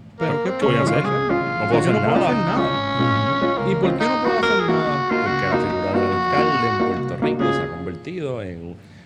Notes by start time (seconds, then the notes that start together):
0.20 A#3
0.45 C4
0.62 C#2 C#4
0.87 G#3 C#4 F4
1.04 C2 G#4
1.29 G#3 C#4 F4
1.47 A#1
1.72 G#3 C#4 F4 F#4
1.89 C2 F4
2.07 F4
2.14 G#3 C#4 D#4 F4
2.32 C#2
2.57 G#3 C#4 F4
2.74 G#1
2.99 G#3 C#4 F4
3.16 A#1
3.41 G#3 C#4 F4
3.58 C#2 A#3
3.83 G#3 C4 C#4 F4
4.00 D#2 D#4
4.25 A#3 D#4 F#4
4.42 F2 A#4
4.60 G#4
4.68 A#3 D#4 F#4
4.86 D#2
5.10 A#3 D#4 F4 F#4
5.27 C#2 F#4
5.52 A#3 D#4 F#4
5.70 D#2
5.94 A#3 D#4 F#4
6.12 F2
6.37 A#3 D#4 F#4
6.55 D#2
6.80 A#3 D#4 F#4
6.96 C2
7.22 A#3 D#4 F#4
7.39 C#2 G#3 C#4 F4 G#4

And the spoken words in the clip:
pero ¿Pero ¿qué, qué voy a puedo hacer? hacer? No O puedo yo hacer puedo nada. hacer nada. Ujú. ¿Y por qué no puedo hacer nada? Porque la figura del alcalde en Puerto Rico se ha convertido en,